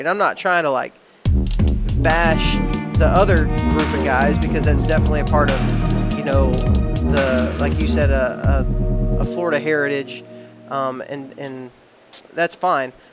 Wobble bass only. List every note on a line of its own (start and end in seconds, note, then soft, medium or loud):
1.25 1.87 D#1 loud
1.89 2.72 D#1 medium
2.94 3.57 D#1 loud
3.58 4.41 D#2 loud
4.43 4.62 F#1 medium
4.63 5.26 D#1 loud
5.27 6.10 D#1 medium
6.33 6.95 D#1 loud
6.96 8.00 D#2 loud
8.02 8.15 D#1 loud
8.44 9.24 D#1 loud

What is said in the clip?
And I'm not trying to like bash the other group of guys because that's definitely a part of you know, the like you said, a a, a Florida heritage, um, and and that's fine.